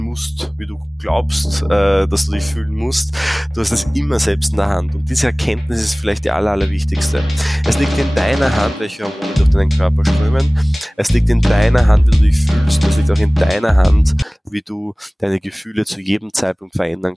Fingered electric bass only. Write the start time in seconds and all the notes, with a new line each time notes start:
Already playing: D2
1.09 D2
3.86 D2
6.61 D2
9.37 D2
11.10 A1
12.12 D2
13.85 D2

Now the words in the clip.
musst, wie du glaubst, äh, dass du dich fühlen musst. Du hast es immer selbst in der Hand. Und diese Erkenntnis ist vielleicht die aller, allerwichtigste. Es liegt in deiner Hand, welche Hormone durch deinen Körper strömen. Es liegt in deiner Hand, wie du dich fühlst. Und es liegt auch in deiner Hand, wie du deine Gefühle zu jedem Zeitpunkt verändern